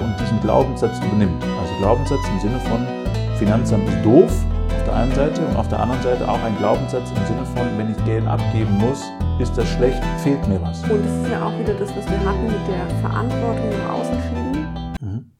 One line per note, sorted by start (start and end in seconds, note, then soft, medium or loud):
0.00 0.13 D2 medium
0.00 0.18 G2 loud
0.00 0.15 G3 medium
0.00 0.18 B3 medium
0.00 0.41 E4 medium
0.00 0.21 F#5 loud
0.18 0.54 C2 medium
0.18 0.59 A2 loud
0.18 0.29 B3 medium
0.18 0.59 B3 medium
0.18 0.29 E4 loud
0.18 0.29 B4 loud
0.18 0.41 E5 loud
0.18 0.29 G5 loud
0.42 0.60 E4 medium
0.42 0.62 G5 loud
0.60 1.50 B1 medium
0.60 1.39 B2 medium
0.60 0.82 B3 medium
0.60 0.82 D#5 medium
0.83 1.23 B3 medium
0.83 0.94 F#5 loud
1.01 1.23 F#3 medium
1.01 1.11 B3 medium
1.01 1.23 B3 medium
1.01 1.60 D#4 medium
1.01 1.23 D#4 loud
1.01 1.11 F#4 loud
1.01 1.23 F#4 loud
1.01 1.11 D#5 medium
1.01 1.11 B5 loud
1.24 1.41 B3 medium
1.24 1.42 D#4 soft
1.24 1.42 F#4 medium
1.42 1.81 F#3 medium
1.42 1.52 B3 loud
1.42 2.01 B3 medium
1.42 1.82 B3 loud
1.42 1.82 D#4 medium
1.42 1.52 F#4 medium
1.42 1.82 F#4 loud
1.42 1.52 D#5 medium
1.42 1.52 B5 loud
1.42 1.63 B5 loud
1.64 1.82 D#4 medium
1.64 1.85 A#5 loud
1.83 2.73 F#1 medium
1.83 2.61 F#2 medium
1.83 2.05 D#4 medium
1.83 2.07 A5 loud
2.05 2.45 D#4 medium
2.05 2.25 B5 loud
2.23 2.63 F#3 medium
2.23 2.34 B3 loud
2.23 2.83 B3 medium
2.23 2.64 B3 loud
2.23 2.64 D#4 loud
2.23 2.34 F#4 loud
2.23 2.64 F#4 loud
2.23 2.34 D#5 loud
2.23 2.46 A5 loud
2.23 2.34 B5 loud
2.46 2.64 D#4 medium
2.46 2.67 G5 loud
2.64 3.04 F#3 medium
2.64 2.75 B3 loud
2.64 3.04 B3 medium
2.64 3.06 D#4 medium
2.64 3.05 D#4 loud
2.64 2.75 F#4 medium
2.64 3.05 F#4 loud
2.64 2.75 D#5 loud
2.64 2.90 F#5 loud
2.64 2.75 B5 loud
2.87 3.05 B3 medium
2.87 3.08 D#5 loud
3.05 3.95 A1 loud
3.05 3.84 A2 loud
3.05 3.14 G3 medium
3.05 3.28 E5 loud
3.14 3.47 A3 medium
3.27 3.84 C4 medium
3.27 3.48 D#5 loud
3.46 3.68 E3 medium
3.46 3.56 A3 loud
3.46 3.69 A3 loud
3.46 3.69 C4 loud
3.46 4.09 E4 medium
3.46 3.56 E4 loud
3.46 3.67 E4 loud
3.46 3.68 B4 medium
3.46 3.57 C5 loud
3.46 3.57 A5 loud
3.68 4.25 A3 medium
3.68 3.87 C4 medium
3.68 3.87 E4 medium
3.68 3.89 A4 loud
3.86 4.26 E3 loud
3.86 4.27 A3 medium
3.86 3.98 A3 medium
3.86 4.47 C4 medium
3.86 4.27 C4 medium
3.86 3.98 E4 loud
3.86 4.28 E4 loud
3.86 4.09 C5 medium
3.86 3.98 C5 loud
3.86 3.98 A5 loud
4.10 4.69 E4 medium
4.10 4.29 D#5 loud
4.28 5.18 E1 medium
4.28 5.07 E2 medium
4.28 4.88 A3 medium
4.28 4.51 E5 medium
4.51 5.07 C4 medium
4.51 4.71 A4 medium
4.69 4.91 E3 medium
4.69 4.79 A3 medium
4.69 4.92 A3 loud
4.69 4.92 C4 loud
4.69 5.32 E4 medium
4.69 4.80 E4 loud
4.69 4.90 E4 loud
4.69 4.91 C5 medium
4.69 4.80 C5 medium
4.69 4.80 A5 medium
4.91 5.48 A3 medium
4.91 5.10 C4 medium
4.91 5.10 E4 medium
4.91 5.12 E5 loud
5.10 5.49 E3 medium
5.10 5.50 A3 medium
5.10 5.21 A3 medium
5.10 5.52 C4 medium
5.10 5.50 C4 loud
5.10 5.21 E4 loud
5.10 5.50 E4 loud
5.10 5.21 C5 loud
5.10 5.35 D#5 loud
5.10 5.21 A5 loud
5.32 5.92 E4 medium
5.32 5.52 F#5 loud
5.51 6.41 E1 loud
5.51 6.30 E2 medium
5.51 6.10 G3 medium
5.51 5.76 G5 loud
5.73 6.30 B3 medium
5.73 5.95 A5 loud
5.92 6.14 E3 loud
5.92 6.15 G3 loud
5.92 6.02 B3 loud
5.92 6.15 B3 loud
5.92 6.55 E4 medium
5.92 6.02 E4 loud
5.92 6.14 E4 loud
5.92 6.03 B4 loud
5.92 6.17 F#5 loud
5.92 6.03 G5 loud
6.15 6.71 G3 medium
6.15 6.34 B3 medium
6.15 6.33 E4 medium
6.15 6.36 E5 loud
6.33 6.55 E3 medium
6.33 6.55 G3 loud
6.33 6.44 B3 medium
6.33 6.93 B3 medium
6.33 6.56 B3 medium
6.33 6.44 E4 medium
6.33 6.54 E4 medium
6.33 6.44 B4 loud
6.33 6.56 G5 loud
6.33 6.44 G5 loud
6.56 6.75 B3 soft
6.56 6.74 E4 medium
6.56 7.16 E4 medium
6.56 6.77 F#5 loud
6.74 7.64 B1 medium
6.74 7.53 B2 loud
6.74 7.34 G3 medium
6.74 7.38 E5 medium
6.97 7.53 B3 medium
7.15 7.37 E3 loud
7.15 7.37 G3 loud
7.15 7.25 B3 medium
7.15 7.37 B3 loud
7.15 7.25 E4 medium
7.15 7.79 E4 medium
7.15 7.36 E4 loud
7.15 7.26 B4 medium
7.15 7.26 G5 loud
7.37 7.94 G3 medium
7.37 7.57 B3 medium
7.37 7.56 E4 medium
7.56 7.78 E3 medium
7.56 7.78 G3 medium
7.56 7.66 B3 loud
7.56 7.97 B3 medium
7.56 7.79 B3 medium
7.56 7.66 E4 loud
7.56 7.77 E4 loud
7.56 7.67 B4 loud
7.56 7.67 G5 loud
7.78 7.97 E4 medium
7.78 8.21 E4 medium
7.98 8.87 A1 loud
7.98 8.76 A2 medium
7.98 8.56 C4 medium
8.21 8.79 E4 medium
8.37 8.78 G2 loud
8.37 8.48 A3 medium
8.37 8.48 E4 medium
8.37 8.98 G4 medium
8.37 8.48 C5 loud
8.37 8.60 E5 loud
8.37 8.48 A5 loud
8.61 9.17 A3 medium
8.61 8.82 G5 loud
8.79 9.19 F#2 loud
8.79 8.89 A3 medium
8.79 8.89 E4 loud
8.79 9.42 E4 medium
8.79 8.89 C5 loud
8.79 8.90 A5 loud
8.79 9.02 A5 loud
9.02 9.20 G4 medium
9.20 10.09 E1 loud
9.20 9.99 E2 loud
9.20 9.79 B3 medium
9.43 9.99 E4 medium
9.60 9.82 E3 loud
9.60 9.83 G3 loud
9.60 9.71 B3 medium
9.60 9.83 B3 loud
9.60 9.71 E4 loud
9.60 9.82 E4 loud
9.60 10.20 G4 medium
9.60 9.71 B4 loud
9.60 9.83 E5 medium
9.60 9.71 G5 loud
9.83 10.39 G3 medium
9.83 10.02 B3 soft
9.83 10.02 E4 medium
9.83 10.01 G5 loud
10.01 10.41 E3 medium
10.01 10.42 G3 medium
10.01 10.12 B3 loud
10.01 10.42 B3 loud
10.01 10.12 E4 loud
10.01 10.43 E4 medium
10.01 10.42 E4 loud
10.01 10.12 B4 loud
10.01 10.12 G5 loud
10.01 10.16 A5 loud
10.24 10.43 G4 medium
10.42 11.32 E2 medium
10.42 11.22 E2 medium
10.42 11.05 G3 medium
10.65 11.46 G4 medium
10.83 11.23 E3 medium
10.83 11.24 G3 medium
10.83 10.93 B3 medium
10.83 11.24 B3 loud
10.83 10.94 E4 medium
10.83 12.06 E4 medium
10.83 11.24 E4 loud
10.83 10.94 B4 medium
10.83 10.94 G5 loud
11.06 11.65 G3 medium
11.24 11.46 E3 medium
11.24 11.65 E3 medium
11.24 11.65 G3 medium
11.24 11.34 B3 medium
11.24 11.84 B3 medium
11.24 11.65 B3 medium
11.24 11.35 E4 medium
11.24 11.65 E4 medium
11.24 11.47 G4 medium
11.24 11.35 B4 loud
11.24 11.35 G5 loud
11.47 11.66 F#3 medium
11.47 11.88 G4 medium
11.47 11.69 A4 medium
11.65 11.96 B1 medium
11.65 12.45 B2 medium
11.65 12.29 G3 medium
11.65 11.89 G3 medium
11.65 11.88 B4 medium
11.88 12.07 C4 medium
11.88 12.70 G4 medium
11.88 12.09 E5 medium
12.07 12.42 C2 medium
12.07 12.47 E3 loud
12.07 12.47 G3 loud
12.07 12.17 B3 medium
12.07 12.48 B3 loud
12.07 12.20 E4 medium
12.07 13.30 E4 medium
12.07 12.17 E4 medium
12.07 12.48 E4 loud
12.07 12.17 B4 medium
12.07 12.22 G5 medium
12.07 12.17 G5 medium
12.20 12.35 G4 medium
12.20 12.36 B5 medium
12.29 12.89 G3 medium
12.34 12.49 F#4 medium
12.34 12.49 A5 medium
12.47 12.83 B1 medium
12.47 12.88 E3 medium
12.47 12.88 G3 medium
12.47 12.58 B3 medium
12.47 12.89 B3 medium
12.47 12.58 E4 medium
12.47 12.72 E4 medium
12.47 12.89 E4 loud
12.47 12.59 B4 loud
12.47 12.71 G5 medium
12.47 12.59 G5 medium
12.70 12.89 C4 medium
12.70 13.11 G4 medium
12.70 12.91 F5 medium
12.89 13.79 A1 medium
12.89 13.68 A2 loud
12.89 13.52 G3 medium
12.89 13.53 C4 medium
12.89 13.53 E5 medium
13.12 13.93 G4 medium
13.30 13.69 E3 loud
13.30 13.70 G3 medium
13.30 13.40 A3 medium
13.30 13.70 C4 loud
13.30 13.40 E4 loud
13.30 13.90 E4 medium
13.30 13.70 E4 loud
13.30 13.41 C5 medium
13.30 13.41 G5 loud
13.53 14.12 G3 medium
13.53 13.74 B3 medium
13.53 13.72 D5 medium
13.71 14.11 E3 medium
13.71 14.11 G3 medium
13.71 13.81 A3 medium
13.71 13.96 A3 medium
13.71 14.30 C4 medium
13.71 14.12 C4 loud
13.71 13.81 E4 medium
13.71 14.12 E4 medium
13.71 13.96 C5 medium
13.71 13.81 C5 loud
13.71 13.82 G5 loud
13.94 14.15 B3 medium
13.94 14.75 G4 medium
13.94 14.14 D5 medium
14.12 14.42 E2 medium
14.12 14.91 E2 medium
14.12 14.53 G3 medium
14.12 14.36 C4 medium
14.12 14.34 E5 medium
14.35 14.91 E4 medium
14.35 14.53 F#4 medium
14.35 14.46 A5 medium
14.52 14.88 B1 medium
14.52 14.93 E3 medium
14.52 14.97 G3 medium
14.52 14.63 A3 medium
14.52 14.63 E4 medium
14.52 14.64 C5 medium
14.52 14.64 G5 medium
14.76 14.97 G4 medium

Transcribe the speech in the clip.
und diesen Glaubenssatz übernimmt. Also Glaubenssatz im Sinne von Finanzamt ist doof auf der einen Seite und auf der anderen Seite auch ein Glaubenssatz im Sinne von, wenn ich Geld abgeben muss, ist das schlecht, fehlt mir was. Und es ist ja auch wieder das, was wir hatten mit der Verantwortung nach außen schieben. Mhm.